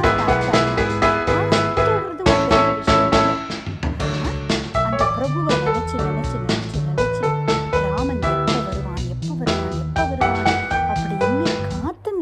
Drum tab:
CC |------------------------------------------------|------x--------------------x--------------------|x-----------------------------------------------|------------------------------------------------|
HH |x-----x--x--x-----x--x--x-----x-----x-----x-----|------------------------------------------------|------x-----x-----x-----x-----x-----x-----x-----|x-----x-----x-----x-----x-----x-----x-----x-----|
SD |---o-----o--o--o--------------------o-----------|------o-----o--------o-----o--------o-----------|---o--------o--o--------------------o-----------|------------o--o--------------------o-----------|
T2 |------------------------------------------------|----------------------------------------o-------|------------------------------------------------|------------------------------------------------|
FT |------------------------------------------------|--------------------------------------------o---|------------------------------------------------|------------------------------------------------|
BD |o-----o-----------o-----o-----o-----------o-----|------o-----o--------o-----o--------------------|o-----o-----------o-----o-----------------------|o-----o-----------o-----o-----------------o-----|

CC |------------------------------------------------|------------------------------------------------|
HH |x-----x-----x-----x-----x-----x-----x-----x-----|x-----x-----x-----x-----x-----x-----x-----x-----|
SD |------------o-----------------------o-----------|---------o--o-----------------------o-----------|
T2 |------------------------------------------------|------------------------------------------------|
FT |------------------------------------------------|------------------------------------------------|
BD |o-----o-----------o-----o-----------------------|o-----o-----------o-----o-----------------o-----|